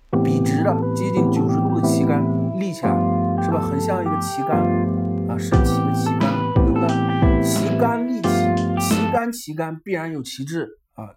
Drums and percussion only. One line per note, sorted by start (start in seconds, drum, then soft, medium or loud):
5.54 kick loud
5.54 closed hi-hat medium
6.21 snare loud
6.21 closed hi-hat medium
6.56 kick medium
6.89 closed hi-hat medium
7.22 kick medium
7.56 snare loud
7.56 closed hi-hat medium
8.23 closed hi-hat medium
8.57 closed hi-hat medium
8.91 snare loud
8.91 closed hi-hat medium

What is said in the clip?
笔直的接近九十度的旗杆立起来。是吧？很像一个旗杆啊，升旗的旗杆，对不对？旗杆立起，旗杆旗杆必然有旗帜啊。